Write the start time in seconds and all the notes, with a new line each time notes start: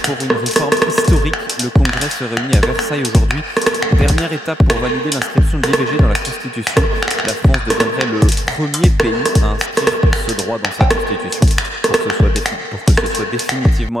0.04 finger snap, closed hi-hat
0.20 closed hi-hat
0.30 cross-stick
0.46 closed hi-hat
0.49 closed hi-hat
0.51 closed hi-hat
0.54 cross-stick, closed hi-hat
0.56 closed hi-hat
0.72 cross-stick, closed hi-hat
0.77 closed hi-hat
0.82 cross-stick, closed hi-hat
0.90 closed hi-hat
0.98 cross-stick, closed hi-hat
1.04 closed hi-hat
1.08 kick, closed hi-hat
1.13 closed hi-hat
1.16 closed hi-hat
1.33 finger snap
1.50 closed hi-hat
1.59 closed hi-hat
1.75 kick
1.85 finger snap
1.89 finger snap
1.93 finger snap
1.97 finger snap
2.01 closed hi-hat
2.11 closed hi-hat
2.37 finger snap
2.53 kick, closed hi-hat
2.63 cross-stick, closed hi-hat
2.79 finger snap
3.05 closed hi-hat
3.15 kick, closed hi-hat
3.31 finger snap
3.57 cross-stick, closed hi-hat
3.62 closed hi-hat
3.66 cross-stick, closed hi-hat
3.74 closed hi-hat
3.82 finger snap
3.92 kick
4.01 kick
4.08 kick, closed hi-hat
4.18 finger snap, closed hi-hat
4.60 kick
4.70 finger snap, cross-stick, closed hi-hat
5.12 closed hi-hat
5.22 finger snap, closed hi-hat
5.38 kick
5.63 finger snap, cross-stick, closed hi-hat
5.73 cross-stick, closed hi-hat
5.99 kick
6.15 finger snap, closed hi-hat
6.25 closed hi-hat
6.67 finger snap, closed hi-hat
6.77 kick, cross-stick, closed hi-hat
7.03 finger snap
7.08 finger snap, closed hi-hat
7.11 finger snap
7.19 finger snap
7.25 finger snap, closed hi-hat
7.44 kick
7.54 finger snap
7.70 cross-stick, closed hi-hat
7.80 cross-stick, closed hi-hat
8.01 finger snap
8.22 kick, closed hi-hat
8.29 closed hi-hat
8.32 closed hi-hat
8.37 closed hi-hat
8.48 finger snap
8.74 closed hi-hat
8.84 kick, closed hi-hat
9.00 finger snap, cross-stick
9.26 cross-stick, closed hi-hat
9.35 kick, closed hi-hat
9.61 finger snap
9.77 cross-stick, closed hi-hat
9.87 cross-stick, closed hi-hat
10.03 kick
10.13 finger snap
10.29 closed hi-hat
10.39 closed hi-hat
10.65 finger snap
10.81 kick, cowbell
10.90 cross-stick, closed hi-hat
11.32 closed hi-hat
11.42 kick, closed hi-hat
11.48 closed hi-hat
11.51 closed hi-hat
11.58 finger snap, closed hi-hat
11.65 closed hi-hat
11.84 cross-stick, closed hi-hat
11.94 cross-stick, closed hi-hat
12.10 finger snap
12.20 kick
12.36 closed hi-hat
12.46 finger snap, closed hi-hat
12.88 kick, closed hi-hat
12.97 finger snap, cross-stick
13.06 closed hi-hat
13.15 closed hi-hat
13.39 closed hi-hat
13.49 finger snap, closed hi-hat
13.65 kick